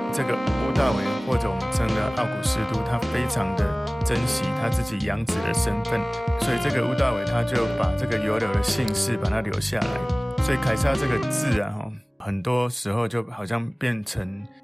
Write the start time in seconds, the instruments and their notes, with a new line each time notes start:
Already playing: tine electric piano G3 A#3 C4 D#4, tenor saxophone A#3, string machine A#4 D#5 G5 C6
0.20 tenor saxophone C4
0.47 fingered electric bass C2, tine electric piano G3 A#3 C4 D#4, analog polysynth G3 D#4 A#4, kick, snare
0.75 fingered electric bass C2, tine electric piano G3 A#3 C4 D#4, analog polysynth G3 D#4 A#4, kick, snare, crash
1.05 tenor saxophone C4
1.32 fingered electric bass C2, tenor saxophone A#3, kick, closed hi-hat
1.61 tenor saxophone C4, closed hi-hat
1.75 kick
1.89 fingered electric bass C2, tenor saxophone C4, snare, closed hi-hat
2.17 fingered electric bass C3, tenor saxophone D#4, closed hi-hat
2.45 tenor saxophone C4, kick, closed hi-hat
2.74 fingered electric bass C2, tenor saxophone A#3, closed hi-hat
3.02 fingered electric bass D#2, tenor saxophone C4, snare, closed hi-hat
3.30 fingered electric bass C#2, tenor saxophone A#3, closed hi-hat
3.58 fingered electric bass D2, tenor saxophone G#3, kick, closed hi-hat
3.87 tenor saxophone A#3, closed hi-hat
4.01 kick
4.15 fingered electric bass D2, tenor saxophone C4, snare, closed hi-hat
4.43 fingered electric bass D3, closed hi-hat
4.72 kick, closed hi-hat
5.00 fingered electric bass D2, closed hi-hat
5.28 fingered electric bass F2, tenor saxophone A#3, snare, closed hi-hat
5.57 fingered electric bass A#1, kick, closed hi-hat
5.85 tenor saxophone A#3, closed hi-hat
6.13 closed hi-hat
6.28 kick
6.42 fingered electric bass A#1, tenor saxophone F4, snare, closed hi-hat
6.70 fingered electric bass A#2, tenor saxophone D4, closed hi-hat
6.98 kick, closed hi-hat
7.26 fingered electric bass A#1, closed hi-hat
7.55 fingered electric bass A#1, tenor saxophone D4, snare, closed hi-hat
7.83 fingered electric bass G1, kick, closed hi-hat
8.12 tenor saxophone D4, closed hi-hat
8.40 tenor saxophone B3, closed hi-hat
8.54 kick
8.68 fingered electric bass G1, tenor saxophone G3, snare, closed hi-hat
8.96 fingered electric bass G2, closed hi-hat
9.25 kick, closed hi-hat
9.53 fingered electric bass G1, closed hi-hat
9.81 fingered electric bass B1, tenor saxophone B3, snare, closed hi-hat
10.10 fingered electric bass B1, kick, closed hi-hat
10.37 fingered electric bass C2, tine electric piano D#3 G3 C4 D#4, tenor saxophone C4, kick, closed hi-hat
10.67 closed hi-hat
10.81 kick
10.94 fingered electric bass C2, tine electric piano D#3 G3 C4 D#4, tenor saxophone G4, snare, closed hi-hat
11.23 fingered electric bass C3, tenor saxophone D#4, closed hi-hat
11.51 tenor saxophone C4, kick, closed hi-hat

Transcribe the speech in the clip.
这个乌大维或者我们称的奥古斯都，他非常的珍惜他自己养子的身份，所以这个屋大维他就把这个尤留的姓氏把它留下来。所以凯撒这个字啊，很多时候就好像变成。